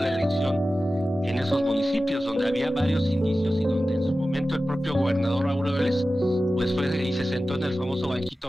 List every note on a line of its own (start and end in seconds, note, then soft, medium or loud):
0.00 0.22 G2 medium
0.00 0.23 F#3 medium
0.00 0.23 B3 medium
0.00 1.53 E4 medium
0.00 1.53 F#4 medium
0.00 1.53 B4 medium
0.00 1.52 E5 medium
0.00 1.53 F#5 loud
0.22 0.61 G2 soft
0.22 0.61 F#3 soft
0.22 0.62 B3 soft
0.22 1.05 D4 medium
0.22 1.04 D5 medium
1.51 2.33 C#4 medium
1.51 2.39 C#5 loud
2.36 3.19 B3 medium
2.36 3.25 B4 medium
2.80 4.04 F#2 medium
2.80 4.04 E3 soft
2.80 3.23 A3 medium
3.22 3.63 A3 medium
3.22 3.66 A4 medium
3.65 4.08 C4 medium
3.65 4.47 C5 medium
4.08 4.90 D3 medium
4.08 4.90 F#3 medium
4.08 4.90 C4 medium
4.94 8.29 G2 medium
4.94 6.22 F#3 soft
4.94 5.79 B3 medium
4.94 5.76 C#4 medium
4.94 5.83 C#5 loud
5.79 6.00 B3 medium
5.79 5.98 B4 medium
6.22 7.90 F#3 medium
6.22 7.90 F#4 medium